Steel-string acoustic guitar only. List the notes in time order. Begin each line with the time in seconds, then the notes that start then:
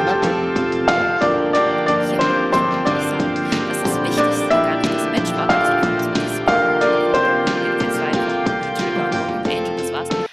Already playing: C4 F4 A4
0.22 F3 C4 F4 A4
0.55 C4 F4 A4
0.88 F3 C4 F4 A4
1.21 F3 A#3 D4 G4
1.54 G2 D3 F3 A#3 D4 G4
1.87 F3 A#3 D4 G4
2.20 F3 A#3 D4 G4
2.52 F3 A#3 D4 G4
2.86 G2 D3 F3 A#3 D4 G4
3.19 F3 A#3 D4 G4
3.51 F3 A#3 D4 G4
3.84 F3 A#3 D4 G4
4.17 A#2 D3 F3 A#3 D4 G4
4.50 F3 A#3 D4 G4
4.83 F3 A#3 D4 G4
5.16 F3 A#3 D4 G4
5.49 A#2 D3 F3 A#3 D4 G4
5.82 F3 A#3 D4 G4
6.15 F3 A#3 D4 G4
6.48 A#3 F4 G4
6.81 C3 G3 A#3 F4 G4
7.14 A#3 F4 G4
7.46 G3 A#3 F4 G4
7.80 A#3 F4 G4
8.13 C3 G3 A#3 F4 G4
8.45 A#3 F4 G4
8.78 G3 A#3 F4 G4
9.12 A#3 F4 G4
9.44 F3 C4 F4 A4
9.77 C4 F4 A4
10.10 F3 C4 F4 A4